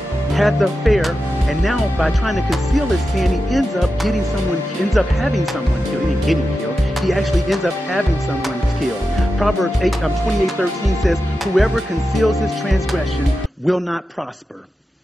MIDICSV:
0, 0, Header, 1, 6, 480
1, 0, Start_track
1, 0, Key_signature, -2, "minor"
1, 0, Tempo, 740741
1, 191, Time_signature, 4, 2, 24, 8
1, 8720, End_track
2, 0, Start_track
2, 0, Title_t, "Soft synth lead"
2, 0, Program_c, 0, 80
2, 0, Note_on_c, 0, 74, 113
2, 199, Note_on_c, 0, 77, 109
2, 209, Note_off_c, 0, 74, 0
2, 437, Note_on_c, 0, 79, 119
2, 446, Note_off_c, 0, 77, 0
2, 1154, Note_off_c, 0, 79, 0
2, 1160, Note_on_c, 0, 79, 114
2, 1641, Note_on_c, 0, 81, 111
2, 1651, Note_off_c, 0, 79, 0
2, 1876, Note_on_c, 0, 77, 105
2, 1885, Note_off_c, 0, 81, 0
2, 2354, Note_on_c, 0, 74, 110
2, 2364, Note_off_c, 0, 77, 0
2, 3073, Note_off_c, 0, 74, 0
2, 3076, Note_on_c, 0, 72, 97
2, 3297, Note_off_c, 0, 72, 0
2, 3317, Note_on_c, 0, 72, 96
2, 4038, Note_on_c, 0, 74, 100
2, 4048, Note_off_c, 0, 72, 0
2, 4275, Note_off_c, 0, 74, 0
2, 4279, Note_on_c, 0, 74, 100
2, 4994, Note_on_c, 0, 79, 109
2, 5004, Note_off_c, 0, 74, 0
2, 5478, Note_on_c, 0, 74, 100
2, 5488, Note_off_c, 0, 79, 0
2, 5714, Note_on_c, 0, 77, 105
2, 5724, Note_off_c, 0, 74, 0
2, 6193, Note_off_c, 0, 77, 0
2, 6199, Note_on_c, 0, 77, 103
2, 6874, Note_on_c, 0, 78, 74
2, 6884, Note_off_c, 0, 77, 0
2, 6918, Note_on_c, 0, 79, 115
2, 6928, Note_off_c, 0, 78, 0
2, 7393, Note_off_c, 0, 79, 0
2, 7397, Note_on_c, 0, 79, 109
2, 7881, Note_on_c, 0, 77, 95
2, 7891, Note_off_c, 0, 79, 0
2, 8356, Note_off_c, 0, 77, 0
2, 8596, Note_on_c, 0, 75, 124
2, 8720, Note_off_c, 0, 75, 0
2, 8720, End_track
3, 0, Start_track
3, 0, Title_t, "FM electric piano"
3, 0, Program_c, 1, 5
3, 0, Control_c, 1, 64, 127
3, 0, Note_on_c, 1, 55, 65
3, 0, Note_on_c, 1, 62, 62
3, 0, Note_on_c, 1, 65, 60
3, 0, Note_on_c, 1, 69, 63
3, 0, Note_on_c, 1, 70, 72
3, 160, Note_off_c, 1, 55, 0
3, 164, Note_off_c, 1, 62, 0
3, 167, Note_off_c, 1, 65, 0
3, 171, Note_off_c, 1, 69, 0
3, 174, Note_off_c, 1, 70, 0
3, 182, Note_on_c, 1, 50, 63
3, 188, Note_on_c, 1, 62, 62
3, 194, Note_on_c, 1, 67, 60
3, 201, Control_c, 1, 64, 0
3, 201, Note_on_c, 1, 69, 59
3, 208, Note_on_c, 1, 71, 59
3, 242, Note_off_c, 1, 71, 0
3, 249, Note_on_c, 1, 72, 74
3, 333, Control_c, 1, 64, 127
3, 1600, Note_off_c, 1, 50, 0
3, 1604, Note_off_c, 1, 62, 0
3, 1606, Note_off_c, 1, 67, 0
3, 1610, Note_off_c, 1, 69, 0
3, 1627, Note_on_c, 1, 50, 50
3, 1631, Note_on_c, 1, 62, 48
3, 1634, Note_off_c, 1, 72, 0
3, 1635, Note_on_c, 1, 67, 49
3, 1639, Note_on_c, 1, 69, 46
3, 1642, Note_on_c, 1, 72, 57
3, 2098, Note_off_c, 1, 62, 0
3, 2099, Note_on_c, 1, 55, 65
3, 2106, Note_on_c, 1, 62, 60
3, 2109, Note_off_c, 1, 50, 0
3, 2113, Note_off_c, 1, 67, 0
3, 2113, Note_off_c, 1, 69, 0
3, 2114, Note_on_c, 1, 65, 59
3, 2116, Note_off_c, 1, 72, 0
3, 2119, Control_c, 1, 64, 0
3, 2121, Note_on_c, 1, 69, 58
3, 2128, Note_on_c, 1, 70, 71
3, 2247, Control_c, 1, 64, 127
3, 3759, Note_off_c, 1, 55, 0
3, 3763, Note_off_c, 1, 62, 0
3, 3766, Note_off_c, 1, 65, 0
3, 3770, Note_off_c, 1, 69, 0
3, 3774, Note_off_c, 1, 70, 0
3, 3788, Note_on_c, 1, 55, 55
3, 3791, Note_on_c, 1, 62, 51
3, 3795, Note_on_c, 1, 65, 47
3, 3797, Note_on_c, 1, 69, 50
3, 3802, Note_on_c, 1, 72, 62
3, 4020, Note_off_c, 1, 62, 0
3, 4021, Note_on_c, 1, 50, 63
3, 4028, Note_on_c, 1, 62, 58
3, 4030, Note_off_c, 1, 55, 0
3, 4033, Note_off_c, 1, 65, 0
3, 4033, Note_off_c, 1, 69, 0
3, 4034, Note_on_c, 1, 67, 58
3, 4036, Note_off_c, 1, 72, 0
3, 4039, Control_c, 1, 64, 0
3, 4040, Note_on_c, 1, 69, 61
3, 4048, Note_on_c, 1, 72, 68
3, 4144, Control_c, 1, 64, 127
3, 5920, Note_off_c, 1, 50, 0
3, 5923, Note_off_c, 1, 62, 0
3, 5926, Note_off_c, 1, 67, 0
3, 5930, Note_off_c, 1, 69, 0
3, 5933, Note_off_c, 1, 72, 0
3, 5939, Note_on_c, 1, 55, 68
3, 5945, Note_on_c, 1, 62, 63
3, 5951, Note_on_c, 1, 65, 62
3, 5959, Note_on_c, 1, 69, 59
3, 5960, Control_c, 1, 64, 0
3, 5966, Note_on_c, 1, 70, 71
3, 6071, Control_c, 1, 64, 127
3, 7839, Note_off_c, 1, 55, 0
3, 7842, Note_off_c, 1, 62, 0
3, 7845, Note_off_c, 1, 65, 0
3, 7849, Note_off_c, 1, 69, 0
3, 7852, Note_off_c, 1, 70, 0
3, 7862, Note_on_c, 1, 50, 67
3, 7869, Note_on_c, 1, 62, 61
3, 7876, Note_on_c, 1, 67, 58
3, 7881, Control_c, 1, 64, 0
3, 7882, Note_on_c, 1, 69, 61
3, 7889, Note_on_c, 1, 72, 74
3, 7973, Control_c, 1, 64, 127
3, 8720, Note_off_c, 1, 50, 0
3, 8720, Note_off_c, 1, 62, 0
3, 8720, Note_off_c, 1, 67, 0
3, 8720, Note_off_c, 1, 69, 0
3, 8720, Note_off_c, 1, 72, 0
3, 8720, End_track
4, 0, Start_track
4, 0, Title_t, "String section"
4, 0, Program_c, 2, 48
4, 0, Note_on_c, 2, 50, 86
4, 0, Note_on_c, 2, 53, 74
4, 0, Note_on_c, 2, 55, 75
4, 0, Note_on_c, 2, 58, 78
4, 0, Note_on_c, 2, 65, 94
4, 172, Note_off_c, 2, 58, 0
4, 172, Note_off_c, 2, 65, 0
4, 195, Note_on_c, 2, 60, 77
4, 196, Note_on_c, 2, 67, 86
4, 2084, Note_off_c, 2, 55, 0
4, 2094, Note_off_c, 2, 60, 0
4, 2094, Note_off_c, 2, 67, 0
4, 2113, Note_on_c, 2, 65, 90
4, 2114, Note_on_c, 2, 58, 77
4, 2115, Note_on_c, 2, 55, 75
4, 4013, Note_off_c, 2, 58, 0
4, 4013, Note_off_c, 2, 65, 0
4, 4033, Note_on_c, 2, 60, 73
4, 4033, Note_on_c, 2, 67, 93
4, 5925, Note_off_c, 2, 53, 0
4, 5933, Note_off_c, 2, 60, 0
4, 5933, Note_off_c, 2, 67, 0
4, 5954, Note_on_c, 2, 58, 78
4, 5955, Note_on_c, 2, 65, 95
4, 5956, Note_on_c, 2, 53, 77
4, 7847, Note_off_c, 2, 55, 0
4, 7853, Note_off_c, 2, 58, 0
4, 7854, Note_off_c, 2, 65, 0
4, 7872, Note_on_c, 2, 60, 79
4, 7873, Note_on_c, 2, 55, 78
4, 7874, Note_on_c, 2, 67, 96
4, 8720, Note_off_c, 2, 50, 0
4, 8720, Note_off_c, 2, 53, 0
4, 8720, Note_off_c, 2, 55, 0
4, 8720, Note_off_c, 2, 60, 0
4, 8720, Note_off_c, 2, 67, 0
4, 8720, End_track
5, 0, Start_track
5, 0, Title_t, "Analog synth bass"
5, 0, Program_c, 3, 38
5, 75, Note_on_c, 3, 36, 89
5, 180, Note_off_c, 3, 36, 0
5, 194, Note_on_c, 3, 38, 105
5, 406, Note_off_c, 3, 38, 0
5, 558, Note_on_c, 3, 36, 93
5, 982, Note_off_c, 3, 36, 0
5, 1154, Note_on_c, 3, 36, 92
5, 1259, Note_off_c, 3, 36, 0
5, 1275, Note_on_c, 3, 34, 96
5, 1380, Note_off_c, 3, 34, 0
5, 1513, Note_on_c, 3, 33, 86
5, 1619, Note_off_c, 3, 33, 0
5, 1634, Note_on_c, 3, 36, 102
5, 1740, Note_off_c, 3, 36, 0
5, 1876, Note_on_c, 3, 38, 92
5, 1980, Note_off_c, 3, 38, 0
5, 1994, Note_on_c, 3, 36, 87
5, 2100, Note_off_c, 3, 36, 0
5, 2112, Note_on_c, 3, 31, 109
5, 2325, Note_off_c, 3, 31, 0
5, 2477, Note_on_c, 3, 33, 88
5, 2901, Note_off_c, 3, 33, 0
5, 3307, Note_on_c, 3, 38, 103
5, 3522, Note_off_c, 3, 38, 0
5, 3550, Note_on_c, 3, 36, 50
5, 3598, Note_off_c, 3, 36, 0
5, 3673, Note_on_c, 3, 36, 99
5, 3779, Note_off_c, 3, 36, 0
5, 3911, Note_on_c, 3, 36, 97
5, 4018, Note_off_c, 3, 36, 0
5, 4031, Note_on_c, 3, 38, 108
5, 4244, Note_off_c, 3, 38, 0
5, 4396, Note_on_c, 3, 36, 91
5, 4821, Note_off_c, 3, 36, 0
5, 5226, Note_on_c, 3, 36, 96
5, 5442, Note_off_c, 3, 36, 0
5, 5474, Note_on_c, 3, 34, 52
5, 5521, Note_off_c, 3, 34, 0
5, 5591, Note_on_c, 3, 34, 97
5, 5698, Note_off_c, 3, 34, 0
5, 5833, Note_on_c, 3, 29, 98
5, 5939, Note_off_c, 3, 29, 0
5, 6316, Note_on_c, 3, 33, 88
5, 6741, Note_off_c, 3, 33, 0
5, 7148, Note_on_c, 3, 38, 111
5, 7363, Note_off_c, 3, 38, 0
5, 7394, Note_on_c, 3, 36, 52
5, 7441, Note_off_c, 3, 36, 0
5, 7512, Note_on_c, 3, 36, 94
5, 7618, Note_off_c, 3, 36, 0
5, 7754, Note_on_c, 3, 36, 82
5, 7872, Note_on_c, 3, 38, 111
5, 7882, Note_off_c, 3, 36, 0
5, 8085, Note_off_c, 3, 38, 0
5, 8236, Note_on_c, 3, 36, 91
5, 8661, Note_off_c, 3, 36, 0
5, 8720, End_track
6, 0, Start_track
6, 0, Title_t, "Drums"
6, 193, Note_on_c, 9, 42, 71
6, 258, Note_off_c, 9, 42, 0
6, 432, Note_on_c, 9, 42, 67
6, 497, Note_off_c, 9, 42, 0
6, 557, Note_on_c, 9, 36, 94
6, 622, Note_off_c, 9, 36, 0
6, 676, Note_on_c, 9, 42, 70
6, 679, Note_on_c, 9, 39, 120
6, 741, Note_off_c, 9, 42, 0
6, 744, Note_off_c, 9, 39, 0
6, 914, Note_on_c, 9, 36, 93
6, 915, Note_on_c, 9, 42, 76
6, 979, Note_off_c, 9, 36, 0
6, 979, Note_off_c, 9, 42, 0
6, 1030, Note_on_c, 9, 36, 89
6, 1095, Note_off_c, 9, 36, 0
6, 1154, Note_on_c, 9, 42, 82
6, 1219, Note_off_c, 9, 42, 0
6, 1388, Note_on_c, 9, 36, 97
6, 1453, Note_off_c, 9, 36, 0
6, 1634, Note_on_c, 9, 42, 65
6, 1639, Note_on_c, 9, 39, 106
6, 1698, Note_off_c, 9, 42, 0
6, 1704, Note_off_c, 9, 39, 0
6, 1753, Note_on_c, 9, 36, 91
6, 1818, Note_off_c, 9, 36, 0
6, 1874, Note_on_c, 9, 42, 37
6, 1874, Note_on_c, 9, 46, 71
6, 1934, Note_off_c, 9, 42, 0
6, 1934, Note_on_c, 9, 42, 49
6, 1939, Note_off_c, 9, 46, 0
6, 1992, Note_off_c, 9, 42, 0
6, 1992, Note_on_c, 9, 42, 57
6, 2053, Note_off_c, 9, 42, 0
6, 2053, Note_on_c, 9, 42, 60
6, 2111, Note_off_c, 9, 42, 0
6, 2111, Note_on_c, 9, 36, 110
6, 2111, Note_on_c, 9, 42, 72
6, 2175, Note_off_c, 9, 42, 0
6, 2176, Note_off_c, 9, 36, 0
6, 2351, Note_on_c, 9, 42, 42
6, 2416, Note_off_c, 9, 42, 0
6, 2471, Note_on_c, 9, 42, 66
6, 2475, Note_on_c, 9, 36, 97
6, 2536, Note_off_c, 9, 42, 0
6, 2540, Note_off_c, 9, 36, 0
6, 2593, Note_on_c, 9, 42, 69
6, 2596, Note_on_c, 9, 39, 113
6, 2658, Note_off_c, 9, 42, 0
6, 2661, Note_off_c, 9, 39, 0
6, 2832, Note_on_c, 9, 42, 79
6, 2897, Note_off_c, 9, 42, 0
6, 3073, Note_on_c, 9, 42, 81
6, 3138, Note_off_c, 9, 42, 0
6, 3191, Note_on_c, 9, 36, 92
6, 3255, Note_off_c, 9, 36, 0
6, 3306, Note_on_c, 9, 36, 99
6, 3371, Note_off_c, 9, 36, 0
6, 3550, Note_on_c, 9, 42, 61
6, 3556, Note_on_c, 9, 39, 104
6, 3615, Note_off_c, 9, 42, 0
6, 3620, Note_off_c, 9, 39, 0
6, 3671, Note_on_c, 9, 36, 96
6, 3736, Note_off_c, 9, 36, 0
6, 3792, Note_on_c, 9, 42, 61
6, 3857, Note_off_c, 9, 42, 0
6, 4031, Note_on_c, 9, 42, 69
6, 4095, Note_off_c, 9, 42, 0
6, 4271, Note_on_c, 9, 42, 39
6, 4336, Note_off_c, 9, 42, 0
6, 4391, Note_on_c, 9, 42, 65
6, 4394, Note_on_c, 9, 36, 92
6, 4455, Note_off_c, 9, 42, 0
6, 4459, Note_off_c, 9, 36, 0
6, 4512, Note_on_c, 9, 42, 74
6, 4516, Note_on_c, 9, 39, 115
6, 4577, Note_off_c, 9, 42, 0
6, 4580, Note_off_c, 9, 39, 0
6, 4751, Note_on_c, 9, 42, 82
6, 4752, Note_on_c, 9, 36, 89
6, 4816, Note_off_c, 9, 42, 0
6, 4817, Note_off_c, 9, 36, 0
6, 4878, Note_on_c, 9, 39, 66
6, 4942, Note_off_c, 9, 39, 0
6, 4991, Note_on_c, 9, 42, 74
6, 5056, Note_off_c, 9, 42, 0
6, 5226, Note_on_c, 9, 36, 101
6, 5291, Note_off_c, 9, 36, 0
6, 5470, Note_on_c, 9, 42, 60
6, 5476, Note_on_c, 9, 39, 112
6, 5535, Note_off_c, 9, 42, 0
6, 5540, Note_off_c, 9, 39, 0
6, 5591, Note_on_c, 9, 36, 90
6, 5656, Note_off_c, 9, 36, 0
6, 5712, Note_on_c, 9, 46, 68
6, 5777, Note_off_c, 9, 46, 0
6, 5950, Note_on_c, 9, 36, 116
6, 5950, Note_on_c, 9, 42, 70
6, 6015, Note_off_c, 9, 36, 0
6, 6015, Note_off_c, 9, 42, 0
6, 6191, Note_on_c, 9, 42, 41
6, 6256, Note_off_c, 9, 42, 0
6, 6311, Note_on_c, 9, 42, 71
6, 6314, Note_on_c, 9, 36, 96
6, 6376, Note_off_c, 9, 42, 0
6, 6379, Note_off_c, 9, 36, 0
6, 6433, Note_on_c, 9, 42, 70
6, 6436, Note_on_c, 9, 39, 123
6, 6498, Note_off_c, 9, 42, 0
6, 6501, Note_off_c, 9, 39, 0
6, 6672, Note_on_c, 9, 42, 78
6, 6737, Note_off_c, 9, 42, 0
6, 6797, Note_on_c, 9, 39, 65
6, 6862, Note_off_c, 9, 39, 0
6, 6912, Note_on_c, 9, 42, 83
6, 6977, Note_off_c, 9, 42, 0
6, 7031, Note_on_c, 9, 36, 93
6, 7095, Note_off_c, 9, 36, 0
6, 7147, Note_on_c, 9, 36, 101
6, 7211, Note_off_c, 9, 36, 0
6, 7391, Note_on_c, 9, 42, 64
6, 7397, Note_on_c, 9, 39, 107
6, 7456, Note_off_c, 9, 42, 0
6, 7462, Note_off_c, 9, 39, 0
6, 7511, Note_on_c, 9, 36, 94
6, 7576, Note_off_c, 9, 36, 0
6, 7632, Note_on_c, 9, 42, 64
6, 7697, Note_off_c, 9, 42, 0
6, 7873, Note_on_c, 9, 42, 72
6, 7938, Note_off_c, 9, 42, 0
6, 8111, Note_on_c, 9, 42, 65
6, 8176, Note_off_c, 9, 42, 0
6, 8235, Note_on_c, 9, 36, 97
6, 8300, Note_off_c, 9, 36, 0
6, 8353, Note_on_c, 9, 42, 72
6, 8356, Note_on_c, 9, 39, 116
6, 8418, Note_off_c, 9, 42, 0
6, 8421, Note_off_c, 9, 39, 0
6, 8592, Note_on_c, 9, 36, 94
6, 8592, Note_on_c, 9, 42, 77
6, 8657, Note_off_c, 9, 36, 0
6, 8657, Note_off_c, 9, 42, 0
6, 8720, End_track
0, 0, End_of_file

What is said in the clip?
had the affair, and now by trying to conceal his sin, he ends up getting someone, ends up having someone killed. He didn't get him killed. He actually ends up having someone killed. Proverbs 8, um, 28, 13 says, whoever conceals his transgression will not prosper.